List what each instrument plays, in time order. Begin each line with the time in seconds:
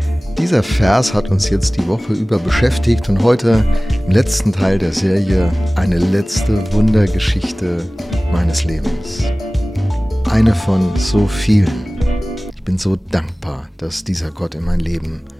Already playing: sub bass D2, clean electric guitar A3 D4 F4 A4
0.01 closed hi-hat
0.21 sub bass D1, tambourine
0.37 music box A4, snare, closed hi-hat, tambourine
0.56 music box F4, tambourine
0.69 sub bass C2, clean electric guitar A3 D4, music box D4, kick, closed hi-hat
0.75 clean electric guitar F4 D5
0.92 music box D5, tambourine
1.06 closed hi-hat, tambourine
1.28 sub bass G2, tambourine
1.43 sub bass A1, music box A4, closed hi-hat
1.63 kick, tambourine
1.78 music box F4, snare, closed hi-hat, tambourine
1.99 music box D4, snare, tambourine
2.14 closed hi-hat
2.33 music box D5, snare, tambourine
2.45 sub bass D2, clean electric guitar A3 D4, kick, tambourine
2.49 clean electric guitar F4, music box D5, closed hi-hat
2.54 clean electric guitar A4
2.70 snare, tambourine
2.85 closed hi-hat
3.04 sub bass D1, tambourine
3.19 music box A4, snare, closed hi-hat, tambourine
3.39 music box F4, tambourine
3.50 clean electric guitar A3 D4
3.54 sub bass C2, music box D4, clean electric guitar F4, kick, closed hi-hat
3.59 clean electric guitar D5
3.75 music box D5, tambourine
3.90 kick, closed hi-hat, tambourine
4.10 sub bass G2, tambourine
4.25 sub bass A1, music box A4, closed hi-hat
4.46 tambourine
4.60 music box F4, snare, closed hi-hat, tambourine
4.81 music box D4, snare, tambourine
4.95 snare, closed hi-hat
5.16 music box D5, tambourine
5.27 sub bass D2, clean electric guitar A3 D4, kick, closed hi-hat, tambourine
5.31 clean electric guitar F4, music box D5
5.36 clean electric guitar A4
5.50 snare, tambourine
5.66 closed hi-hat
5.86 sub bass D1, tambourine
6.00 music box A4, snare, closed hi-hat, tambourine
6.21 music box F4, tambourine
6.31 clean electric guitar A3 D4
6.36 sub bass C2, music box D4, clean electric guitar F4, kick, closed hi-hat
6.41 clean electric guitar D5
6.55 music box D5, tambourine
6.71 closed hi-hat, tambourine
6.92 sub bass G2, tambourine
7.07 sub bass A1, music box A4, closed hi-hat
7.28 kick, tambourine
7.42 music box F4, snare, closed hi-hat, tambourine
7.62 music box D4, snare, tambourine
7.79 closed hi-hat
7.98 music box D5, snare, tambourine
8.09 clean electric guitar A3 D4, music box D5, kick, closed hi-hat, tambourine
8.14 sub bass D2, clean electric guitar F4
8.18 clean electric guitar A4
8.34 snare, tambourine
8.49 closed hi-hat
8.69 sub bass D1, tambourine
8.83 music box A4, snare, closed hi-hat, tambourine
9.05 music box F4, tambourine
9.15 clean electric guitar A3 D4, closed hi-hat
9.19 sub bass C2, music box D4, clean electric guitar F4, kick
9.24 clean electric guitar D5
9.39 music box D5, tambourine
9.54 kick, closed hi-hat, tambourine
9.75 sub bass G2, snare, tambourine
9.90 sub bass A1, music box A5, closed hi-hat
10.10 sub bass C2, music box A4, tambourine
10.24 music box D6, snare, closed hi-hat, tambourine
10.45 sub bass F2, music box F5, snare, tambourine
10.60 music box A5, open hi-hat
10.80 music box A4, tambourine
10.92 sub bass G1, clean electric guitar B3 D4, music box G4, kick, closed hi-hat, tambourine
10.98 clean electric guitar F4 A4
11.17 snare, tambourine
11.31 closed hi-hat
11.51 sub bass G2, tambourine
11.65 music box F4, snare, closed hi-hat, tambourine
11.86 music box D4, tambourine
11.98 clean electric guitar B3 D4, music box B4, kick, closed hi-hat
12.02 sub bass F1, clean electric guitar F4
12.06 clean electric guitar D5
12.21 music box G4, tambourine
12.37 closed hi-hat, tambourine